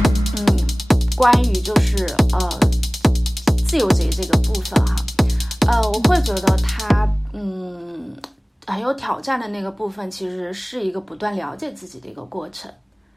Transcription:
\new DrumStaff \with { instrumentName = "Drums" } \drummode { \time 4/4 \tempo 4 = 140 <hh bd>16 hh16 hh16 hh16 <hh bd>16 hh16 hh16 hh16 <hh bd>16 hh16 hh16 hh16 <hh bd>16 hh16 hh16 hh16 | <hh bd>16 hh16 hh16 hh16 <hh bd>16 hh16 hh16 hh16 <hh bd>16 hh16 hh16 hh16 <hh bd>16 hh16 hh16 hh16 | <hh bd>16 hh16 hh16 hh16 <hh bd>16 hh16 hh16 hh16 <hh bd>16 hh16 hh16 hh16 <hh bd>16 hh16 hh16 hh16 | <hh bd>16 hh16 hh16 hh16 <hh bd>16 hh16 hh16 hh16 <hh bd>16 hh16 hh16 hh16 <hh bd>16 hh16 hh16 hh16 |
bd4 r4 r4 r4 | r4 r4 r4 r4 | }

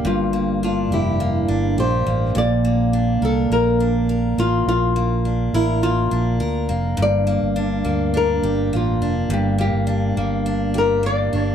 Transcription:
<<
  \new Staff \with { instrumentName = "Nylon-string guitar" } { \time 4/4 \key bes \lydian \tempo 4 = 104 f'4 f'8 e'4 r8 c''4 | d''4. a'8 bes'4 r8 f'8 | f'4. e'8 f'4. r8 | \key g \dorian d''2 bes'4 f'4 |
g'8 g'2 bes'8 d''4 | }
  \new Staff \with { instrumentName = "Steel-string acoustic guitar" } { \time 4/4 \key bes \lydian <g, bes d' g'>8 bes8 d'8 g'8 bes8 d'8 g'8 bes8 | bes,8 bes8 d'8 bes'8 bes8 d'8 bes'8 bes8~ | bes8 bes8 d'8 bes'8 bes8 d'8 bes'8 bes8 | \key g \dorian g,8 bes8 d'8 bes8 d'8 g'8 bes8 d'8 |
g,8 bes8 d'8 bes8 d'8 g'8 bes8 d'8 | }
  \new Staff \with { instrumentName = "Fingered electric bass" } { \clef bass \time 4/4 \key bes \lydian g,,4. f,,4 g,,8 bes,,8 a,,8 | bes,,4. c,8 bes,,4. a,,8 | bes,,4. a,,4 bes,,8 d,8 f,,8 | \key g \dorian g,,8. g,,8. d,4 g,,8 a,,8 f,,8 |
g,,8. g,,8. g,,2 g,,8 | }
>>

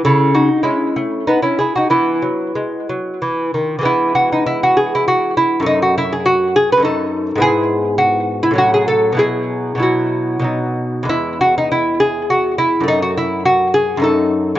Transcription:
<<
  \new Staff \with { instrumentName = "Lute" } { \time 3/4 \key e \major \tempo 4 = 100 <e' a'>8 <dis' fis'>8 <cis' e'>4 <b dis'>16 <cis' e'>16 <e' gis'>16 <dis' fis'>16 | <b e'>2~ <b e'>8 r8 | e'8 fis'16 dis'16 e'16 fis'16 gis'16 e'16 fis'8 e'8 | dis'16 fis'16 e'16 gis'16 fis'8 gis'16 b'16 a'4 |
gis'4 fis'8. e'16 fis'16 gis'16 a'8 | gis'4 fis'4 r4 | e'8 fis'16 dis'16 e'8 gis'8 fis'8 e'8 | dis'16 fis'16 e'8 fis'8 gis'8 a'4 | }
  \new Staff \with { instrumentName = "Lute" } { \clef bass \time 3/4 \key e \major cis4 gis8 a8 r4 | e8 fis8 gis8 fis8 e8 dis8 | <e gis b>2. | <fis, a>2 <fis, a dis'>4 |
<gis, b e'>2 <a, fis cis'>4 | <b, fis e'>4 <b, fis e'>4 <b, fis dis'>4 | <e, gis>2. | <fis, a>2 <fis, a dis'>4 | }
>>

